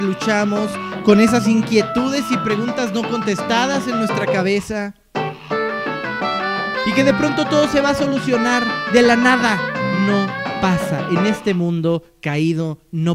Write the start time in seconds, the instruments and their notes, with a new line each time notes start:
Already playing: upright bass D2, cuban tres D4
0.03 high conga, high timbale, maracas
0.12 upright bass D3
0.21 cuban tres A4, high bongo, high conga, high timbale, low timbale, short guiro, claves, maracas
0.38 upright bass D2, high conga, high timbale, short guiro, maracas
0.56 upright bass G1, cuban tres D4, high bongo, high conga, long guiro, maracas
0.65 upright bass G2
0.74 cuban tres F#4, high conga, high timbale, claves, maracas
0.92 high bongo, low bongo, high conga, low timbale, short guiro, maracas
1.00 upright bass D2
1.09 cuban tres E5, high timbale, short guiro, maracas
1.26 upright bass C2, high bongo, high conga, high timbale, long guiro, claves, maracas
1.44 cuban tres A#4, high bongo, high conga, maracas
1.54 upright bass C3
1.61 high bongo, high conga, high timbale, low timbale, short guiro, maracas
1.79 upright bass E2, cuban tres E5, high conga, high timbale, short guiro, maracas
1.97 upright bass A1, cuban tres A4, high bongo, high conga, low conga, high timbale, long guiro, claves, maracas
2.06 upright bass A2
2.15 cuban tres E4, high bongo, high conga, maracas
2.32 high bongo, low bongo, high conga, high timbale, low timbale, short guiro, maracas
2.41 upright bass C#2
2.50 cuban tres F#4, high bongo, high conga, high timbale, short guiro, claves, maracas
2.68 upright bass D2, cuban tres D4, high bongo, high conga, long guiro, maracas
2.86 high conga, high timbale, maracas
2.95 upright bass D3
3.03 cuban tres A4, high bongo, high conga, high timbale, low timbale, short guiro, claves, maracas
3.21 upright bass D2, high conga, high timbale, short guiro, maracas
3.38 upright bass G1, cuban tres D4, high bongo, high conga, long guiro, maracas
3.47 upright bass G2
3.56 cuban tres F#4, high conga, high timbale, claves, maracas
3.73 high bongo, low bongo, high conga, low timbale, short guiro, maracas
3.83 upright bass A1
3.91 cuban tres E5, high conga, high timbale, short guiro, maracas
4.09 upright bass C2, cuban tres G4 A#4 C5, low bongo, high conga, high timbale, long guiro, claves, maracas
4.27 upright bass C2, cuban tres G4 A#4 C5, low bongo, high conga, high timbale, long guiro, claves, maracas
5.15 upright bass A1, cuban tres G4 A4 C#5, low bongo, high conga, high timbale, long guiro, claves, maracas
5.50 upright bass D2, cuban tres D4, nylon-string guitar A4, muted trumpet A4, high bongo, long guiro, maracas
5.69 nylon-string guitar G4, muted trumpet D5, high conga, high timbale, maracas
5.78 upright bass D3
5.85 nylon-string guitar F#4, cuban tres A4, muted trumpet C#5, high bongo, high conga, high timbale, low timbale, short guiro, claves, maracas
6.03 upright bass D2, nylon-string guitar E4, muted trumpet B4, high conga, high timbale, short guiro, maracas
6.21 upright bass G1, cuban tres D4, nylon-string guitar F#4, muted trumpet E5, high bongo, high conga, long guiro, maracas
6.30 upright bass G2
6.39 nylon-string guitar G4, muted trumpet D5, cuban tres F#5, high conga, high timbale, claves, maracas
6.56 high bongo, low bongo, high conga, low timbale, short guiro, maracas
6.65 upright bass D2
6.74 cuban tres C5, muted trumpet C5, high timbale, short guiro, maracas
6.91 upright bass C2, high bongo, high conga, high timbale, long guiro, claves, maracas
7.10 cuban tres G4, muted trumpet A#4, high bongo, maracas
7.18 upright bass C3
7.27 high bongo, high conga, high timbale, low timbale, short guiro, maracas
7.45 upright bass C2, muted trumpet A4, cuban tres C#5, high conga, high timbale, short guiro, maracas
7.62 upright bass A1, cuban tres G4, high bongo, high conga, low conga, high timbale, long guiro, claves, maracas
7.71 upright bass A2
7.80 cuban tres C#4, high bongo, high conga, low conga, maracas
7.98 high bongo, low bongo, high conga, high timbale, low timbale, short guiro, maracas
8.07 upright bass C#2
8.15 cuban tres F#4, high bongo, high conga, high timbale, short guiro, claves, maracas
8.33 upright bass D2, cuban tres D4, muted trumpet A4, high bongo, high conga, long guiro, maracas
8.51 muted trumpet D5, high conga, high timbale, maracas
8.60 upright bass D3
8.68 cuban tres A4, high bongo, high conga, high timbale, low timbale, short guiro, claves, maracas
8.87 upright bass A1, muted trumpet C#5, high conga, high timbale, short guiro, maracas
9.03 upright bass G1, cuban tres D4, muted trumpet B4, high bongo, high conga, long guiro, maracas
9.13 upright bass G2
9.22 cuban tres F#4, high conga, high timbale, claves, maracas
9.39 high bongo, low bongo, high conga, low timbale, short guiro, maracas
9.48 upright bass D2
9.57 cuban tres C5, high conga, high timbale, short guiro, maracas
9.69 muted trumpet D5
9.75 upright bass C2, muted trumpet C5, high bongo, high conga, high timbale, long guiro, claves, maracas
9.93 cuban tres G4, high bongo, maracas
10.01 upright bass C3
10.10 muted trumpet D5, high bongo, high conga, high timbale, low timbale, short guiro, maracas
10.27 upright bass A#1, cuban tres C#5, muted trumpet C#5, high conga, high timbale, short guiro, maracas
10.45 upright bass A1, cuban tres G4, high bongo, high conga, low conga, high timbale, long guiro, claves, maracas
10.55 upright bass A2
10.62 cuban tres C#4, high bongo, high conga, low conga, maracas
10.80 high bongo, low bongo, high conga, low timbale, short guiro, maracas
10.89 upright bass A1
10.98 cuban tres F#4, high bongo, high conga, low timbale, short guiro, claves, maracas
11.15 upright bass D2, cuban tres D4 A4 B4, nylon-string guitar F#4, muted trumpet D5, low bongo, low conga, low timbale, long guiro, claves, maracas